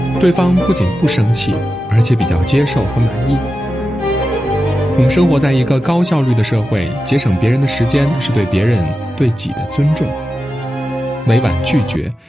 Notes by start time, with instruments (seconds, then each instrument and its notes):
Already playing: double bass section C2, cello section C3, violin section G#4 G#5
0.14 viola section F3 C4
0.35 double bass section C2, cello section C3, violin section G4 G5
0.57 viola section D#3 C4, violin section D5 D6
0.68 violin section C5 C6
0.79 double bass section F1, cello section F2, violin section A#4 A#5
1.02 viola section D3 D4, violin section G#4 G#5
1.25 double bass section G1, cello section G2, violin section G4 G5
1.51 viola section D#3 C4
1.73 double bass section G1, cello section G2
1.97 viola section D3 B3
2.20 double bass section C2, cello section C3, viola section G3 C4, violin section G4 G5
2.31 viola section D#3 D#4
2.42 viola section G3 C4, violin section C5 C6
2.54 viola section D#3 D#4, violin section A#4 A#5
2.65 double bass section C2, cello section C3, viola section G3 C4, violin section G#4 G#5
2.77 viola section D#3 D#4
2.87 viola section G3 C4, violin section G4 G5
2.99 viola section D#3 D#4, violin section D#4 D#5
3.09 double bass section C2, cello section C3, viola section G#3 C4, violin section F4 F5
3.21 viola section F3 G#3
3.30 viola section G#3 C4, violin section G4 G5
3.43 viola section F3 G#3, violin section G#4 G#5
3.55 double bass section C2, cello section C3, viola section G#3 C4
3.67 viola section F3 G#3
3.77 viola section G#3 C4
3.89 viola section F3 G#3
3.99 double bass section C2, cello section C3, viola section D#3 C4, violin section G4 G5
4.20 violin section C5 C6
4.32 violin section G#4 G#5
4.42 double bass section G1, cello section G2, viola section D3 B3, violin section G4 G5
4.64 violin section D#4 D#5
4.77 violin section D4 D5
4.88 double bass section C2, cello section C3, viola section D#3 C4, violin section C4 C5
5.36 viola section D#3
5.61 viola section G#3
5.72 viola section G3
5.82 double bass section C2, cello section C3, viola section G3 D#4, violin section D#5 G5
6.06 violin section C6
6.19 violin section A#5
6.29 violin section G#5
6.52 violin section G5
6.64 violin section D#5
6.72 viola section C4 F4, violin section D5 F5
6.97 violin section G5
7.07 violin section G#5
7.17 violin section C5
7.60 double bass section C2, cello section C3, viola section C4 D#4, violin section D#5 G5
7.84 violin section D6
7.95 violin section C6
8.06 double bass section F1, cello section F2, viola section D4 F4, violin section D5 A#5
8.31 violin section G#5
8.53 double bass section G1, cello section G2, viola section C4 D#4, violin section D#5 G5
9.02 viola section B3 D4
9.48 double bass section C2, cello section C3, viola section C4 D#4, violin section G5
9.71 violin section C6
9.85 violin section A#5
9.94 violin section C5 G#5
10.17 violin section G5
10.29 violin section D#5
10.38 viola section C4 F4, violin section G#4 F5
10.60 violin section G5
10.71 violin section G#5
10.82 violin section C5
11.26 double bass section C2, cello section C3, viola section C4 D#4, violin section G5
11.48 violin section C6
11.61 violin section G#5
11.71 double bass section G1, cello section G2, viola section B3 D4, violin section B4 G5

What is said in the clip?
对方不仅不生气。而且比较接受和满意。我们生活在一个高效率的社会，节省别人的时间是对别人对己的尊重。委婉拒绝